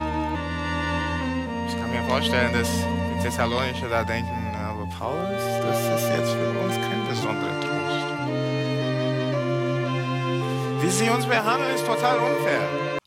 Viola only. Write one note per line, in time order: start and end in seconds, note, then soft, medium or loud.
0.00 0.36 D#4 medium
0.35 1.24 D4 medium
1.22 1.52 C4 medium
1.53 3.87 A#3 medium
5.06 5.63 G4 medium
5.61 6.15 F4 soft
6.15 7.23 G4 medium
7.22 8.28 F4 medium
8.29 8.83 A4 medium
8.81 9.35 G4 medium
9.34 10.43 F4 medium
10.41 11.45 A4 medium
11.46 12.50 A#4 medium
12.49 12.99 C5 medium